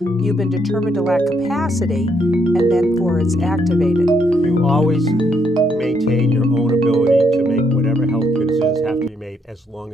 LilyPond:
\new Staff \with { instrumentName = "Marimba" } { \time 6/8 \key ees \minor \tempo 4. = 80 << { r2 des''8 r8 | r2 bes'8 r8 | r2 ees''8 r8 | \key c \phrygian r2 dis''8 r8 |
r2 des''8 r8 | r2 ees''8 r8 | } \\ { bes,16 des'16 c'16 des'16 aes16 aes'16 des'16 aes'8 aes'16 des'16 aes16 | ges,16 bes16 aes16 bes16 f16 f'16 bes16 f'8 f'16 bes16 f16 | ges,16 ees'16 des'16 ees'16 f16 f'16 ees'16 f'8 f'16 ees'16 f16 | b,16 dis'16 cis'16 dis'16 a16 a'16 dis'16 a'8 a'16 dis'16 a16 |
ces16 des'16 c'16 des'16 bes16 bes'16 des'16 bes'8 bes'16 des'16 bes16 | c16 ees'16 des'16 ees'16 bes16 bes'16 ees'16 bes'8 bes'16 ees'16 bes16 | } >> }